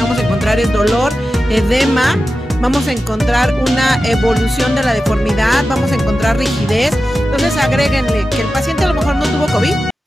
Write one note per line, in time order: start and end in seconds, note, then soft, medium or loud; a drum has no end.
0.00 0.11 G#1 loud
0.00 1.32 B2 medium
0.00 1.32 G#3 medium
0.00 3.16 B3 medium
0.00 1.32 D#4 medium
0.00 0.19 F5 loud
0.17 0.34 B1 medium
0.17 0.77 B3 medium
0.17 0.77 G#4 medium
0.17 0.77 A#4 medium
0.17 0.40 D#5 loud
0.17 closed hi-hat medium
0.17 mid tom medium
0.29 mid tom medium
0.41 0.57 G#1 loud
0.41 0.89 D#5 loud
0.41 kick medium
0.41 closed hi-hat medium
0.64 0.80 G#2 loud
0.64 kick medium
0.64 closed hi-hat medium
0.87 1.04 G#1 loud
0.87 1.33 B4 medium
0.87 snare loud
0.87 closed hi-hat medium
1.11 1.27 C#2 loud
1.11 closed hi-hat medium
1.34 1.50 D#2 loud
1.34 3.18 D#3 medium
1.34 1.64 D#4 medium
1.34 3.18 F#4 medium
1.34 1.64 F#4 medium
1.34 1.77 A#4 loud
1.34 1.64 A#4 medium
1.34 kick loud
1.34 closed hi-hat medium
1.57 1.73 D#2 loud
1.57 kick medium
1.57 closed hi-hat medium
1.80 1.97 D#2 loud
1.80 1.95 D#4 medium
1.80 1.95 F#4 medium
1.80 2.24 A#4 medium
1.80 1.95 A#4 medium
1.80 snare loud
1.80 closed hi-hat medium
2.04 2.20 F#2 loud
2.04 2.63 D#4 medium
2.04 2.63 F#4 medium
2.04 2.63 A#4 medium
2.04 closed hi-hat medium
2.04 mid tom medium
2.15 mid tom loud
2.27 2.43 D#2 loud
2.27 closed hi-hat medium
2.50 2.75 D#3 medium
2.50 kick loud
2.50 closed hi-hat medium
2.73 2.90 D#2 loud
2.73 snare loud
2.73 closed hi-hat medium
2.97 3.13 A#1 medium
2.97 closed hi-hat medium
3.20 3.36 B1 loud
3.20 6.88 D3 medium
3.20 5.04 B3 medium
3.20 3.27 C#4 medium
3.20 3.27 D4 medium
3.20 3.27 B4 medium
3.20 3.63 D5 loud
3.20 kick loud
3.20 closed hi-hat medium
3.32 3.69 B3 medium
3.32 3.69 D4 medium
3.32 3.69 D5 medium
3.43 3.59 B1 loud
3.43 kick medium
3.43 closed hi-hat medium
3.66 3.83 B1 loud
3.66 4.10 F#5 loud
3.66 snare loud
3.66 closed hi-hat medium
3.90 4.06 D2 medium
3.90 4.49 F3 medium
3.90 4.49 C#4 medium
3.90 4.49 D4 medium
3.90 closed hi-hat medium
3.90 mid tom medium
4.01 mid tom medium
4.13 4.29 B1 loud
4.13 4.56 F#5 loud
4.13 kick medium
4.13 closed hi-hat medium
4.36 4.52 B2 loud
4.36 kick medium
4.36 closed hi-hat medium
4.59 4.76 B1 loud
4.59 5.07 D5 loud
4.59 snare loud
4.59 closed hi-hat medium
4.83 4.99 B1 medium
4.83 closed hi-hat medium
5.06 5.22 C#2 loud
5.06 6.90 F3 medium
5.06 8.74 G#3 medium
5.06 5.36 C#4 medium
5.06 5.36 F4 medium
5.06 6.90 F4 medium
5.06 5.36 G#4 medium
5.06 5.29 C#5 loud
5.06 kick loud
5.06 closed hi-hat medium
5.29 5.45 C#2 loud
5.29 5.73 B4 medium
5.29 kick medium
5.29 closed hi-hat medium
5.29 cowbell medium
5.52 5.69 C#2 loud
5.52 5.67 C#4 medium
5.52 5.67 F4 medium
5.52 5.67 G#4 medium
5.52 snare loud
5.52 closed hi-hat medium
5.76 5.92 F2 loud
5.76 6.35 C#4 medium
5.76 6.35 F4 medium
5.76 6.35 B4 medium
5.76 6.65 C#5 medium
5.76 closed hi-hat medium
5.76 mid tom medium
5.76 cowbell medium
5.87 mid tom loud
5.99 6.15 C#2 loud
5.99 kick medium
5.99 closed hi-hat medium
6.22 6.38 C#3 loud
6.22 kick medium
6.22 closed hi-hat medium
6.46 6.62 C#2 loud
6.46 snare loud
6.46 closed hi-hat medium
6.57 mid tom medium
6.69 6.85 F#1 medium
6.69 closed hi-hat medium
6.69 cowbell medium
6.92 7.08 G#1 loud
6.92 8.76 B2 medium
6.92 7.00 B3 medium
6.92 9.90 B3 medium
6.92 8.76 D#4 medium
6.92 7.00 G#4 medium
6.92 6.99 A#4 medium
6.92 7.35 B4 loud
6.92 kick loud
6.92 closed hi-hat medium
7.04 7.41 B3 medium
7.04 7.41 G#4 medium
7.04 7.41 B4 medium
7.15 7.32 G#1 loud
7.15 kick medium
7.15 closed hi-hat medium
7.38 7.55 G#1 loud
7.38 7.82 D#5 loud
7.38 snare loud
7.38 closed hi-hat medium
7.62 7.78 B1 loud
7.62 8.21 B3 medium
7.62 8.21 G#4 medium
7.62 8.21 C#5 medium
7.62 closed hi-hat medium
7.62 mid tom medium
7.74 mid tom medium
7.85 8.01 G#1 loud
7.85 8.28 D#5 loud
7.85 kick medium
7.85 closed hi-hat medium
8.08 8.25 G#2 loud
8.08 kick loud
8.08 closed hi-hat medium
8.32 8.48 G#1 loud
8.32 8.80 C#5 loud
8.32 snare loud
8.32 closed hi-hat medium
8.55 8.71 C#2 loud
8.55 closed hi-hat medium
8.78 8.94 D#2 loud
8.78 9.90 D#3 medium
8.78 9.90 F#3 medium
8.78 9.08 D#4 medium
8.78 9.08 F#4 medium
8.78 9.90 F#4 loud
8.78 9.08 A#4 medium
8.78 9.03 D#5 loud
8.78 kick loud
8.78 closed hi-hat medium
9.01 9.18 D#2 loud
9.01 9.47 F#5 loud
9.01 kick medium
9.01 closed hi-hat medium
9.24 9.41 D#2 loud
9.24 9.40 D#4 medium
9.24 9.40 F#4 medium
9.24 9.40 A#4 medium
9.24 snare loud
9.24 closed hi-hat medium
9.48 9.64 F#2 medium
9.48 9.90 D#4 medium
9.48 9.90 F#4 medium
9.48 9.90 A#4 medium
9.48 9.90 F#5 loud
9.48 closed hi-hat medium
9.48 mid tom medium
9.60 mid tom medium
9.71 9.87 D#2 loud
9.71 closed hi-hat medium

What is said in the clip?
vamos a encontrar es dolor, edema, vamos a encontrar una evolución de la deformidad, vamos a encontrar rigidez. Entonces, agréguenle que el paciente a lo mejor no tuvo COVID,